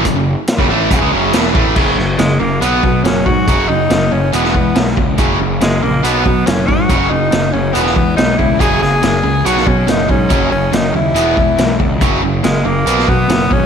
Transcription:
<<
  \new Staff \with { instrumentName = "Tenor saxophone" } { \time 4/4 \key b \major \tempo 4 = 140 r1 | r4 gis8 ais8 b4 cis'8 fis'8~ | fis'8 dis'4 cis'8 b4. r8 | r4 gis8 ais8 b4 cis'8 fis'8~ |
fis'8 dis'4 cis'8 b4 dis'8 e'8 | gis'8 gis'4. fis'8 cis'8 dis'8 cis'8~ | cis'8 cis'8 dis'8 e'2 r8 | r4 gis8 ais4 b4 cis'8 | }
  \new Staff \with { instrumentName = "Overdriven electric guitar" } { \clef bass \time 4/4 \key b \major <fis, cis>16 <fis, cis>8 r8 <fis, cis>16 <a, e a>8 <fis, cis>16 <cis gis>16 <fis, cis fis>8 <e, b, e>8 <a, e a>8 | <fis, cis fis>8 <fis, cis>8 <fis, cis>8 <fis, cis>8 <b, fis b>8 <b, fis>8 <b, fis>8 <b, fis>8 | <fis, cis fis>8 <fis, cis>8 <fis, cis>8 <fis, cis>8 <e gis b>8 <e gis>8 <e gis>8 <e gis>8 | <fis, cis fis>8 <fis, cis>8 <fis, cis>8 <fis, cis>8 <b, fis b>8 <b, fis>8 <b, fis>8 <b, fis>8 |
<fis, cis fis>8 <fis, cis>8 <fis, cis>8 <fis, cis>8 <e gis b>8 <e gis>8 <e gis>8 <e gis>8 | <fis, cis fis>8 <fis, cis>8 <fis, cis>8 <fis, cis>8 <b, fis b>8 <b, fis>8 <b, fis>8 <b, fis>8 | <fis, cis fis>8 <fis, cis>8 <fis, cis>8 <fis, cis>8 <e gis b>8 <e gis>8 <e gis>8 <e gis>8 | <fis, cis fis>8 <fis, cis>8 <fis, cis>8 <fis, cis>8 <b, fis b>8 <b, fis>8 <b, fis>8 <b, fis>8 | }
  \new Staff \with { instrumentName = "Overdriven electric guitar" } { \clef bass \time 4/4 \key b \major <fis, cis>16 <fis, cis>8 r8 <fis, cis>16 <a, e a>8 <fis, cis>16 <cis gis>16 <fis, cis fis>8 <e, b, e>8 <a, e a>8 | <fis, cis fis>8 <fis, cis>8 <fis, cis>8 <fis, cis>8 <b, fis b>8 <b, fis>8 <b, fis>8 <b, fis>8 | <fis, cis fis>8 <fis, cis>8 <fis, cis>8 <fis, cis>8 <e, b, e>8 <e, b,>8 <e, b,>8 <e, b,>8 | <fis, cis fis>8 <fis, cis>8 <fis, cis>8 <fis, cis>8 <b, fis b>8 <b, fis>8 <b, fis>8 <b, fis>8 |
<fis, cis fis>8 <fis, cis>8 <fis, cis>8 <fis, cis>8 <e, b, e>8 <e, b,>8 <e, b,>8 <e, b,>8 | <fis, cis fis>8 <fis, cis>8 <fis, cis>8 <fis, cis>8 <b, fis b>8 <b, fis>8 <b, fis>8 <b, fis>8 | <fis, cis fis>8 <fis, cis>8 <fis, cis>8 <fis, cis>8 <e, b, e>8 <e, b,>8 <e, b,>8 <e, b,>8 | <fis, cis fis>8 <fis, cis>8 <fis, cis>8 <fis, cis>8 <b, fis b>8 <b, fis>8 <b, fis>8 <b, fis>8 | }
  \new Staff \with { instrumentName = "Picked electric bass" } { \clef bass \time 4/4 \key b \major fis,,16 fis,,8 r8 fis,,16 a,,8 fis,,16 cis,16 fis,,8 e,,8 a,,8 | fis,,8 fis,,8 fis,,8 fis,,8 b,,8 b,8 fis,,8 gis,8 | fis,,8 fis,,8 fis,,8 fis,,8 e,,8 e,8 b,,8 cis,8 | fis,,8 fis,,8 fis,,8 ais,,8 b,,8 b,8 fis,,8 gis,8 |
fis,,8 fis,,8 fis,,8 fis,,8 e,,8 e,8 b,,8 cis,8 | fis,,8 fis,,8 fis,,8 cis,8 b,,8 b,8 fis,,8 gis,8 | fis,,8 fis,,8 fis,,8 dis,8 e,,8 e,8 b,,8 cis,8 | fis,,8 fis,,8 fis,,8 fis,,8 b,,8 b,8 fis,,8 gis,,8 | }
  \new DrumStaff \with { instrumentName = "Drums" } \drummode { \time 4/4 <hh bd>4 <hh sn>16 bd8. <hh bd>4 <hh sn>8 bd8 | <cymc bd>8 sn8 <hh sn>4 hh8 bd8 <hh sn>8 bd8 | <hh bd>4 <hh sn>4 hh16 sn16 bd8 <hh sn>16 sn16 bd8 | <hh bd>4 <hh sn>4 hh8 bd8 <hh sn>8 bd8 |
<hh bd>4 <hh sn>4 hh16 sn16 bd8 <hh sn>8 bd8 | <hh bd>8 sn8 <hh sn>4 hh16 sn16 bd8 <hh sn>8 bd8 | <hh bd>4 <hh sn>4 hh8 bd8 <hh sn>8 bd8 | <hh bd>4 <hh sn>4 hh16 sn16 bd8 <hh sn>8 bd8 | }
>>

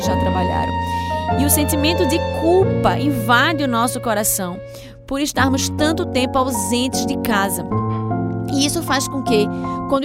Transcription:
<<
  \new Staff \with { instrumentName = "Violin" } { \time 6/8 \key bes \minor \tempo 4. = 48 bes''4. a''4. | des''2~ des''16 r8. | r2. | r2. | }
  \new Staff \with { instrumentName = "Grand piano" } { \time 6/8 \key bes \minor des''4~ des''16 ees''16 f''16 ees''16 c''16 des''16 c''16 a'16 | bes'4. r4. | bes''8 ges''8 aes''8 bes''8 ges''8 bes''8 | c'''8 f''8 ges''8 c'''8 f''8 c'''8 | }
  \new Staff \with { instrumentName = "Grand piano" } { \time 6/8 \key bes \minor <f, bes des'>4. <f, a c'>4. | <bes, f bes des'>2. | ges,8 <ges bes des'>4. <ges bes des'>4 | a,8 <f c'>4. <f c'>4 | }
>>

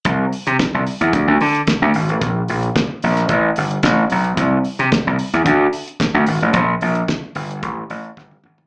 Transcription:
<<
  \new Staff \with { instrumentName = "Slap bass" } { \clef bass \time 4/4 \key c \mixolydian \tempo 4 = 111 c,8 r16 c16 r16 c,16 r16 e,16 d,16 d,16 d8 r16 d,16 aes,,16 a,,16 | bes,,8 bes,,8 r8 bes,,8 a,,8 g,,8 a,,8 b,,8 | c,8 r16 c16 r16 c,16 r16 e,16 d,8 r8. d,16 aes,,16 a,,16 | bes,,8 bes,,8 r8 g,,8 a,,8 a,,8 g,,8 aes,,8 | }
  \new DrumStaff \with { instrumentName = "Drums" } \drummode { \time 4/4 <hh bd>8 hho16 hh16 <hh bd sn>8 hho16 hh16 <hh bd>8 hho16 hh16 <hh bd sn>8 hho16 hh16 | <hh bd>8 hho16 hh16 <hh bd sn>8 hho16 <hh sn>16 <hh bd>8 hho16 hh16 <hh bd sn>8 hho16 hh16 | <hh bd>8 hho16 hh16 <hh bd sn>8 hho16 hh16 <hh bd>8 hho16 hh16 <hh bd sn>8 hho16 hh16 | <hh bd>8 hho16 hh16 <hh bd sn>8 hho16 hh16 <hh bd>8 hho16 hh16 <bd sn>16 tommh16 toml16 tomfh16 | }
>>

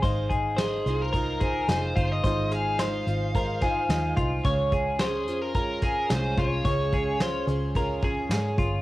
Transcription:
<<
  \new Staff \with { instrumentName = "Lead electric guitar" } { \time 4/4 \key aes \major \tempo 4 = 109 r4 aes'8. bes'4~ bes'16 c''8. ees''16~ | ees''8 f''2. r8 | r4 aes'8. bes'4~ bes'16 c''8 des''8~ | des''4. r2 r8 | }
  \new Staff \with { instrumentName = "Clean electric guitar" } { \time 4/4 \key aes \major c''8 aes'8 c''4 bes'8 aes'4 f'8 | c''8 aes'8 c''4 bes'8 aes'4 f'8 | des''8 aes'8 c''4 bes'8 aes'4 f'8 | des''8 aes'8 c''4 bes'8 aes'4 f'8 | }
  \new Staff \with { instrumentName = "Twelve-string acoustic guitar" } { \time 4/4 \key aes \major <aes ees' f' c''>4 <aes ees' f' c''>8 <ees' f' c''>8 <aes ees' f' c''>8 <ees' f' c''>8 <aes ees' f' c''>4 | <aes ees' f' c''>4 <aes ees' f' c''>8 <ees' f' c''>8 <aes ees' f' c''>8 <ees' f' c''>8 <aes ees' f' c''>4 | <des aes des' f' aes'>4 <aes des' f' aes'>8 <des' f' aes'>8 <aes des' f' aes'>8 <des' f' aes'>8 <aes des' f' aes'>4 | <des aes des' f' aes'>4 <aes des' f' aes'>8 <des' f' aes'>8 <aes des' f' aes'>8 <des' f' aes'>8 <aes des' f' aes'>4 | }
  \new Staff \with { instrumentName = "Picked electric bass" } { \clef bass \time 4/4 \key aes \major aes,,4. c,4. f,,8 g,,8 | aes,,4. aes,,4. ees,8 c,8 | des,4. f,4. c,8 c,8 | des,4. des,4. aes,8 g,,8 | }
  \new DrumStaff \with { instrumentName = "Drums" } \drummode { \time 4/4 <hh bd>8 <hh bd>8 <hh sn>8 hh8 <hh bd>8 <hh bd>8 <hh sn>8 <hh bd>8 | <hh bd>8 hh8 <hh sn>8 hh8 <hh bd>8 <hh bd sn>8 <hh sn>8 <hh bd>8 | <hh bd>8 <hh bd>8 <hh sn>8 hh8 <hh bd>8 <hh bd sn>8 <hh sn>8 <hh bd>8 | <hh bd>8 <hh bd>8 <hh sn>8 hh8 <hh bd>8 <hh bd>8 <hh sn>8 <hh bd>8 | }
>>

